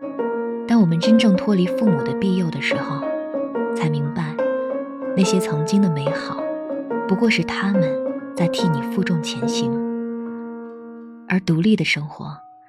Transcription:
0.00 C#4 C#5
0.19 A#3 A#4
1.03 C4 C5
1.34 C#4 C#5
1.66 C4 C5
1.87 A#3 A#4
2.71 C#4 C#5
3.02 D#4 D#5
3.34 C#4 C#5
3.55 A#3 A#4
4.39 C4 C5
4.70 C#4 C#5
5.02 C4 C5
5.23 A3 A4
6.06 C#4 C#5
6.38 D#4 D#5
6.69 C#4 C#5
6.90 A#3 A#4
7.74 C4 C5
8.06 C#4 C#5
8.37 C4 C5
8.58 A#3 A#4
9.42 A#3

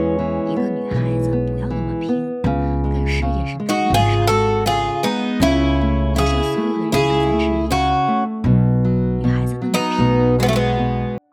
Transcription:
Already playing: E2 E3 G#3 B3 C#4
0.19 E3
0.56 B3
0.91 B1
0.96 E3
1.33 B3
1.70 E3
2.09 B3
2.44 C#2 C#3
2.84 G#3
3.22 C#3
3.60 G#3
3.69 D#4 F#4
3.90 G#1 C#3
3.94 F4 G#4
4.27 G#3 F#4 A4
4.66 C#3 F4 G#4
5.03 G#3 B3 D#4
5.40 C#2 C#3 C#4 E4
5.81 A3
6.16 C#3 E4 G#4
6.57 A3
6.92 C#2 C#3 E4 G#4
7.32 A3
7.71 C#3 C#4 F#4
8.08 A3
8.44 B1 B2
8.85 F#3
9.24 B2
9.62 F#3
9.74 B3 D#4
9.99 B1 B2
10.39 F#3 G#3
10.43 F#3 B3
10.48 A3
10.53 G#3 B3
10.79 B2

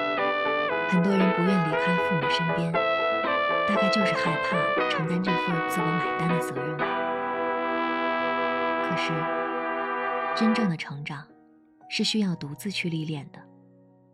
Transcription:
Already playing: B1 D3 B3 D4 G4 B4 E5
0.17 B1 B3 D4 G4 B4 D5
0.45 A#1 D4 G4 A4
0.58 A1
0.68 G#1 G#2 E3 E4 G#4 B4
0.94 E4 G#4 B4
1.01 B4
1.08 A1 A4
1.20 B3 E4 G#4 B4
1.45 G#1 E4 G#4 B4
1.58 F#1
1.70 E1 E4 G#4 B4
1.97 F#1 E4 G#4 B4
2.22 G#1 B3 E4 G#4 B4
2.47 B1 E4 G#4 D5
2.60 A#1
2.72 A1 A2 C4 E4 A4 C5 E5
2.99 E4 A4 B4
3.11 A2
3.23 A2 C4 E4 A4 C5 D5
3.49 E2 E4 A4 C5
3.74 E4 A4 C5 E5
3.88 muted fingered electric bass stroke
4.00 C2 E4 A4 C5
4.16 C5
4.25 C2 C4 E4 A4 C5 D5
4.51 C#2 E4 A4 C5 D5
4.64 C2
4.75 B1 B2 D#3 B3 D#4 F#4 B4
4.80 D#5
5.02 D#4 F#4 B4
5.15 C2
5.27 B3 D#4 F#4 B4
5.51 B1 D#4 F#4 B4
5.66 A1
5.78 G1 D#4 F#4 A4
6.04 D#4 F#4 B4, muted fingered electric bass stroke
6.17 A1
6.29 B1 B3 D#4 F#4 B4
6.55 F2 D#4 F#4 B4
6.79 E1 E2 E3 G3 B3 E4 G4
6.83 G4 B4

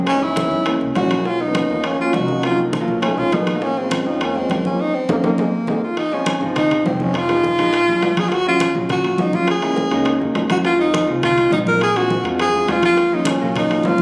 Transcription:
Already playing: C#2
0.07 G#3 C#4, high bongo, high conga, high timbale
0.14 G#3 B3 D#4 E4
0.22 C#4 E4, high bongo, high conga
0.36 high bongo, high conga, high timbale, low timbale
0.44 G#3 B3 D#4 E4
0.51 F#2, high conga
0.66 G#3 A#3 C#4 E4, high bongo, high conga, high timbale
0.80 C2, high bongo, high conga
0.95 B1 G#3 A#3 C#4 E4 F#4, high bongo, low bongo, high conga, high timbale, low timbale
1.11 high bongo, high conga, high timbale
1.18 G#3 A#3 C#4 E4
1.25 C#4 F4, high bongo, high conga
1.40 B3 D#4, high bongo, high conga
1.47 F3 A#3 C#4 D#4
1.55 high bongo, high conga, high timbale, low timbale
1.69 D#2 F3 A#3 C#4 D#4, high conga
1.84 A#3 C#4, high bongo, high conga, high timbale
1.99 F3 A#3 C#4 F4 F#4, high bongo, high conga
2.13 C2 D#4 F#4, high bongo, low bongo, high conga, high timbale, low timbale
2.28 F3 A#3 C#4 D#4, high bongo, high conga
2.43 C4 F4, high bongo, high conga, high timbale
2.51 F#3 A#3 D4 D#4
2.58 high bongo, high conga
2.73 high bongo, high conga, high timbale, low timbale
2.81 F#3 A#3 D4 F4
2.88 B1, high conga
3.02 F#3 A3 C#4 D#4 F4, high bongo, high conga, high timbale
3.17 B1 C#4 F4, high bongo, high conga
3.32 A#1 F#3 A3 B3 D#4 G#4, high bongo, low bongo, high conga, high timbale, low timbale
3.47 high bongo, high conga, high timbale
3.54 F#3 A3 D#4 F4
3.62 A#3 C#4, high bongo, high conga
3.77 G#3 C4, high bongo, high conga
3.84 G#3 C4 C#4 F4
3.91 high bongo, high conga, high timbale, low timbale
4.05 F2 G#3 C4 C#4 D#4 F4, high conga
4.21 A#3 C#4, high bongo, high conga, high timbale
4.35 G#3 C4 C#4 F4, high bongo, high conga
4.50 D#2 G#3 C4, high bongo, low bongo, high conga, high timbale, low timbale
4.65 G#3 A#3 C4 C#4 F4, high bongo, high conga
4.80 D#4
4.94 C4
5.09 D#2 A#3 C#4 D#4, high bongo, high conga, high timbale
5.22 D#2 A#3 C#4 D#4, high bongo, high conga, high timbale
5.38 G#1 G#3 C4 D#4, high bongo, high conga, high timbale
5.67 G#1 G#3 C4 D#4, high bongo, high conga, high timbale
5.83 F4
5.97 D#4, high bongo, high conga, high timbale
6.12 F3 G#3 C4 C#4 D#4, high bongo, high conga
6.26 high bongo, high conga, high timbale, low timbale
6.41 G#1 F3 G#3 C4 D#4, high bongo
6.56 D#4, high bongo, high conga, low conga, high timbale
6.71 F3 G#3 C4 D#4, high conga, low conga, high timbale
6.85 F1 C4, high bongo, low bongo, high conga, low timbale
7.00 F3 G#3 C4 C#4 D#4, high bongo, high conga
7.14 F4, high bongo, high conga, high timbale
7.29 F3 G#3 B3 D#4, high bongo, high conga, high timbale
7.44 high bongo, high conga, low timbale
7.58 A#1 F3 G#3 B3 D#4, high bongo, high conga, high timbale
7.73 high bongo, high conga, high timbale
7.87 D2 F#3 G#3 D4 F4, high conga
8.02 D#2, high bongo, low bongo, high conga, high timbale, low timbale
8.17 F#3 G#3 D4 F4 G#4, high bongo, high conga, high timbale
8.28 F4, high bongo, high conga, high timbale
8.33 F#4
8.46 F#3 G#3 C#4 F4, high bongo, high conga
8.60 high bongo, high conga, high timbale, low timbale
8.75 A#1 F#3 G#3 C#4 F4, high bongo
8.89 F#4, high bongo, high conga, low conga, high timbale
9.04 F#3 G#3 C#4 F4, high conga, high timbale
9.18 F#1 D#4, high bongo, low bongo, high conga, low timbale
9.33 F#3 G#3 C#4 F4, high bongo, high conga
9.47 G#4, high bongo, high conga, high timbale
9.62 G#3 A#3 C#4 E4, high bongo, high conga, high timbale
9.76 high bongo, high conga, low timbale
9.90 C#2 G#3 A#3 C#4 D#4, high bongo, high conga, high timbale
10.05 high bongo, high conga, high timbale
10.20 D#2 G#3 A#3 C#4 D#4, high conga
10.35 F2, high bongo, low bongo, high conga, high timbale, low timbale
10.50 G#3 A#3 C#4 E4 F#4, high bongo, high conga, high timbale
10.65 F4, high bongo, high conga, high timbale
10.78 G#3 C4 D#4 F4, high bongo, high conga
10.94 high bongo, high conga, high timbale, low timbale
11.07 C2 G#3 C4 D#4 F4, high bongo
11.23 F4, high bongo, high conga, low conga, high timbale
11.37 G#3 C4 D#4 F4, high conga, high timbale
11.51 A#1 D#4, high bongo, low bongo, high conga, low timbale
11.66 G#3 C4 D#4 F4 A#4, high bongo, high conga
11.81 G#4, high bongo, high conga, high timbale
11.95 G#3 C4 D4 F4 F#4, high bongo, high conga, high timbale
12.10 high bongo, high conga, low timbale
12.24 F2 G#3 C4 D4 F4, high bongo, high conga, high timbale
12.39 G#4, high bongo, high conga, high timbale
12.53 F2 G#3 C4 D4 F4, high conga
12.68 D#2 F4, high bongo, low bongo, high conga, high timbale, low timbale
12.82 G#3 C4 D4 F4, high bongo, high conga, high timbale
12.97 high bongo, high conga, high timbale
13.12 F#3 A#3 C#4 D#4 F4, high bongo, high conga
13.25 C#4, high bongo, high conga, high timbale, low timbale
13.40 A#1 F#3 A#3 C#4 F4, high bongo
13.55 D#4, high bongo, high conga, low conga, high timbale
13.69 F#3 A#3 C#4 F4, high conga, high timbale
13.83 G#1 F4, high bongo, low bongo, high conga, low timbale
13.98 high conga

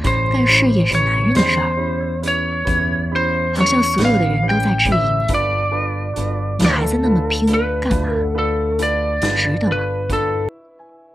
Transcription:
0.03 A1 C#4 E4 G4 C5 B5, kick, closed hi-hat
0.48 C#4 E4 G4 B5
0.90 A1 C#4 E4 G4 B4, closed hi-hat
0.95 C#5
1.34 E2 C#4 E4 G4 C5 B5, snare, closed hi-hat
1.77 C#4 E4 G4 B5
2.22 C#4 E4 G4 B4, closed hi-hat
2.28 C#5
2.65 E2 C#4 E4 G4 B4, kick, closed hi-hat
3.11 C#4 E4 G4 B5
3.16 C5
3.55 C#4 E4 G4 B4, snare, closed hi-hat
3.60 C#5
3.98 A1 B3 C#4 G4 B4, snare, closed hi-hat
4.05 F5
4.42 C#4 E4 G4 B4
4.49 G5
4.85 C#4 E4 G4 B4, kick, closed hi-hat
4.92 E5
5.28 G1 D4 F4 A4 B4, kick, closed hi-hat
5.34 D5
5.71 D4 F4 A4 B4
6.16 G1 D4 F4 A4 B4, closed hi-hat
6.59 D2 D4 F4 A4 B4, snare, closed hi-hat
6.66 A4
7.03 D4 F4 A4 B4
7.47 D4 F4 A4 B4, closed hi-hat
7.54 B4
7.91 D2 D4 F4 A4 B4, kick, closed hi-hat
8.16 A4
8.35 D4 F4 A4 B4
8.79 D4 F4 A4 B4 D5, closed hi-hat
9.22 G1 D4 F4 A4 B4, snare, closed hi-hat
9.66 D4 F4 A4 B4
9.72 B4
10.10 D4 F4 A4 B4, kick, closed hi-hat

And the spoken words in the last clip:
干事业是男人的事儿。好像所有的人都在质疑你，女孩子那么拼干嘛？值得吗？